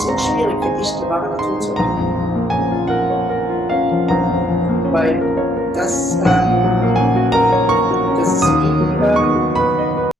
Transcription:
0.00 1.72 G#1 medium
0.00 1.77 D#2 soft
0.00 0.18 G#3 soft
0.00 0.18 C6 medium
0.00 1.77 C#6 medium
0.08 0.37 C4 medium
0.08 0.16 A#5 medium
0.18 0.26 C6 medium
0.24 0.56 D#4 medium
0.24 0.62 A#5 medium
0.47 0.75 G#4 medium
0.62 0.94 C5 medium
0.62 1.37 G#5 medium
0.85 1.13 D#5 medium
1.02 1.31 C5 medium
1.22 1.50 G#4 medium
1.39 1.69 D#4 medium
1.39 1.76 C6 loud
1.60 1.77 G#3 soft
1.76 4.09 A#1 medium
1.76 2.49 A#5 loud
1.97 2.25 F2 medium
2.15 2.43 F3 medium
2.35 2.62 A#3 medium
2.50 2.81 C#4 medium
2.50 2.88 G#5 medium
2.72 3.01 F4 medium
2.87 3.21 A#4 medium
2.87 3.71 F#5 medium
3.10 3.42 C#5 medium
3.30 3.63 A#4 medium
3.50 3.84 F4 medium
3.69 4.04 C#4 medium
3.69 4.11 F5 medium
3.92 4.23 F3 medium
4.08 6.24 A#1 medium
4.08 5.91 A#5 medium
4.29 4.60 F2 medium
4.48 4.78 F3 medium
4.69 4.97 A#3 medium
4.85 5.14 C#4 medium
5.03 5.32 F4 medium
5.21 5.50 A#4 medium
5.37 5.67 C#5 medium
5.57 5.85 A#4 medium
5.75 6.04 F4 medium
5.90 6.21 C#4 medium
6.11 6.29 F3 medium
6.25 8.38 A#1 medium
6.25 6.99 F#5 loud
6.46 6.75 A#2 medium
6.64 6.93 F#3 medium
6.82 7.11 A#3 medium
6.96 7.27 C#4 medium
6.96 7.33 G#5 loud
7.16 7.45 F#4 medium
7.32 7.63 A#4 medium
7.32 7.70 A#5 loud
7.52 7.82 C#5 medium
7.69 8.00 A#4 medium
7.69 8.42 C#6 loud
7.91 8.19 F#4 medium
8.08 8.37 C#4 medium
8.26 8.44 F#3 medium
8.42 10.11 D#2 medium
8.42 9.17 D#6 loud
8.62 8.92 D#3 medium
8.81 9.11 F#3 medium
8.99 9.29 B3 medium
9.16 9.49 D#4 medium
9.16 9.56 C#6 loud
9.36 9.69 F#4 medium
9.55 9.90 B4 medium
9.55 10.11 B5 loud
9.79 10.11 D#5 medium
9.97 10.11 B4 medium

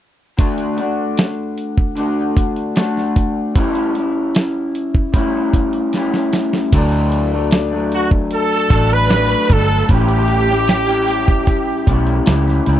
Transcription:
0.37 0.78 D3 medium
0.37 0.78 A3 medium
0.37 0.78 D4 medium
0.37 0.76 F#4 medium
0.37 kick medium
0.37 closed hi-hat medium
0.58 closed hi-hat soft
0.77 1.97 A3 soft
0.77 1.97 D4 soft
0.77 1.97 F#4 soft
0.77 closed hi-hat medium
1.17 snare loud
1.17 closed hi-hat medium
1.58 closed hi-hat medium
1.78 kick medium
1.96 2.74 D3 medium
1.96 2.76 A3 soft
1.96 2.77 D4 medium
1.96 2.78 F#4 medium
1.96 closed hi-hat medium
2.37 kick medium
2.37 closed hi-hat medium
2.56 closed hi-hat soft
2.75 3.55 D3 soft
2.75 3.55 A3 soft
2.75 3.56 D4 soft
2.75 3.57 F#4 medium
2.75 snare loud
2.75 closed hi-hat medium
2.97 snare soft
3.16 kick medium
3.16 closed hi-hat medium
3.54 3.95 A2 medium
3.54 3.95 G3 medium
3.54 3.95 C#4 medium
3.54 3.93 E4 medium
3.54 kick medium
3.54 closed hi-hat medium
3.75 closed hi-hat soft
3.94 5.13 G3 soft
3.94 5.14 C#4 soft
3.94 5.13 E4 soft
3.94 closed hi-hat soft
4.35 snare medium
4.35 closed hi-hat medium
4.75 closed hi-hat medium
4.95 kick medium
5.13 5.91 A2 medium
5.13 5.93 G3 medium
5.13 5.94 C#4 medium
5.13 5.95 E4 medium
5.13 kick medium
5.13 closed hi-hat medium
5.53 kick medium
5.53 closed hi-hat medium
5.73 closed hi-hat soft
5.92 6.72 A2 soft
5.92 6.73 G3 medium
5.92 6.73 C#4 medium
5.92 snare soft
5.92 closed hi-hat medium
5.96 6.74 E4 medium
6.14 snare soft
6.33 snare medium
6.33 closed hi-hat medium
6.53 snare medium
6.72 8.67 D2 medium
6.72 7.32 D3 medium
6.72 7.32 F#3 medium
6.72 7.32 A3 medium
6.72 7.30 D4 medium
6.72 kick medium
6.72 closed hi-hat medium
6.72 crash medium
6.92 closed hi-hat soft
7.12 closed hi-hat medium
7.31 7.71 A3 medium
7.31 7.69 D4 medium
7.35 7.73 F#3 soft
7.51 snare loud
7.51 closed hi-hat medium
7.70 8.72 A3 soft
7.70 8.70 D4 soft
7.75 8.70 F#3 soft
7.92 8.10 F#4 medium
7.92 closed hi-hat medium
8.11 kick medium
8.31 8.95 A4 medium
8.31 closed hi-hat medium
8.70 9.34 A1 medium
8.70 9.08 D3 medium
8.70 9.10 F#3 medium
8.70 9.11 A3 soft
8.70 9.12 D4 medium
8.70 kick medium
8.70 closed hi-hat medium
8.90 9.54 B4 loud
8.90 closed hi-hat soft
9.09 9.48 D3 soft
9.09 9.49 F#3 soft
9.09 9.51 A3 soft
9.09 snare loud
9.09 closed hi-hat medium
9.14 9.51 D4 soft
9.31 snare soft
9.49 9.82 G1 medium
9.49 9.89 D3 medium
9.49 9.89 F#3 medium
9.49 9.90 A3 medium
9.49 9.91 D4 medium
9.49 9.91 A4 medium
9.49 kick medium
9.49 closed hi-hat medium
9.89 11.84 A1 medium
9.89 10.48 A2 medium
9.89 10.49 G3 medium
9.89 10.49 C#4 medium
9.89 10.47 E4 medium
9.89 12.64 G4 medium
9.89 kick medium
9.89 closed hi-hat medium
10.08 closed hi-hat soft
10.28 closed hi-hat medium
10.48 10.90 G3 soft
10.48 10.88 C#4 soft
10.48 10.86 E4 soft
10.68 snare loud
10.68 closed hi-hat medium
10.87 11.88 G3 soft
10.87 11.88 C#4 medium
10.87 11.90 E4 medium
11.08 closed hi-hat medium
11.28 kick medium
11.47 kick medium
11.47 closed hi-hat medium
11.86 12.19 B1 medium
11.86 12.25 A2 medium
11.86 12.26 G3 medium
11.86 12.28 C#4 medium
11.86 12.28 E4 medium
11.86 kick medium
11.86 closed hi-hat medium
12.07 closed hi-hat soft
12.26 12.59 C#2 medium
12.26 12.64 A2 soft
12.26 12.65 G3 medium
12.26 12.66 C#4 medium
12.26 snare loud
12.26 closed hi-hat medium
12.30 12.68 E4 medium
12.48 snare soft
12.65 12.80 C#2 medium
12.65 12.80 A2 medium
12.65 12.80 G3 medium
12.65 12.80 C#4 medium
12.65 12.80 E4 medium
12.65 closed hi-hat medium

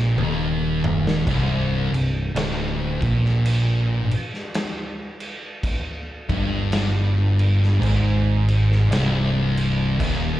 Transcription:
0.00 0.14 A#1 medium
0.00 0.16 A#2 loud
0.16 1.23 D#1 medium
0.16 1.26 D#2 loud
0.16 high tom medium
0.84 mid tom loud
1.07 snare loud
1.26 1.89 C1 loud
1.26 1.91 C2 loud
1.26 kick loud
1.26 crash medium
1.92 2.33 C1 medium
1.92 2.28 C2 medium
1.92 crash medium
2.35 2.98 D1 medium
2.35 3.00 D2 loud
2.35 snare loud
2.35 crash medium
3.01 4.08 A#1 loud
3.01 4.09 A#2 loud
3.01 kick loud
3.01 crash medium
3.25 snare soft
3.45 crash medium
4.11 crash medium
4.34 snare soft
4.54 snare loud
4.54 crash medium
5.20 crash medium
5.63 kick loud
5.63 crash medium
6.29 7.78 G1 medium
6.29 7.81 G2 loud
6.29 kick loud
6.29 crash medium
6.72 snare loud
6.72 crash medium
7.39 crash medium
7.63 snare soft
7.82 8.88 G#1 loud
7.82 8.90 G#2 loud
7.82 kick loud
7.82 crash medium
8.48 crash medium
8.72 snare soft
8.90 9.96 C1 medium
8.90 10.00 C2 loud
8.90 snare loud
8.90 crash medium
9.57 crash medium
10.00 10.39 D#1 loud
10.00 10.39 D#2 loud
10.00 kick loud
10.00 crash medium

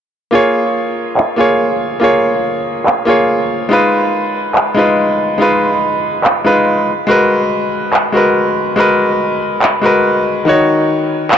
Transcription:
0.31 1.35 A#3 medium
0.31 1.36 F4 medium
0.31 1.36 G#4 medium
0.31 1.37 C#5 medium
1.17 clap medium
1.36 1.98 A#3 medium
1.36 1.99 F4 medium
1.36 2.00 G#4 medium
1.36 2.00 C#5 medium
2.00 3.04 A#3 medium
2.00 3.05 F4 medium
2.00 3.05 G#4 medium
2.04 3.06 C#5 medium
2.86 clap medium
3.05 3.67 A#3 medium
3.05 3.68 F4 medium
3.05 3.69 G#4 medium
3.09 3.69 C#5 medium
3.69 4.73 G#3 medium
3.69 4.74 D#4 medium
3.69 4.74 F4 medium
3.69 4.75 B4 medium
4.55 clap medium
4.74 5.36 G#3 medium
4.74 5.37 D#4 medium
4.74 5.38 F4 medium
4.79 5.38 B4 medium
5.38 6.42 G#3 medium
5.38 6.43 D#4 medium
5.38 6.43 F4 medium
5.38 6.44 B4 medium
6.24 clap medium
6.44 6.86 G#3 medium
6.44 6.86 D#4 medium
6.44 6.87 F4 medium
6.44 6.87 B4 medium
7.07 8.11 G#3 medium
7.07 8.12 F#4 medium
7.07 8.12 A#4 medium
7.11 8.13 B4 medium
7.93 clap medium
8.12 8.74 G#3 medium
8.12 8.75 F#4 medium
8.12 8.76 A#4 medium
8.17 8.76 B4 medium
8.76 9.80 G#3 medium
8.76 9.81 F#4 medium
8.76 9.81 A#4 medium
8.80 9.82 B4 medium
9.62 clap medium
9.82 10.43 G#3 medium
9.82 10.44 F#4 medium
9.82 10.45 A#4 medium
9.82 10.45 B4 medium
10.45 11.37 D#3 medium
10.45 11.37 D#4 medium
10.45 11.37 F#4 medium
10.49 11.37 C#5 medium
11.31 clap medium

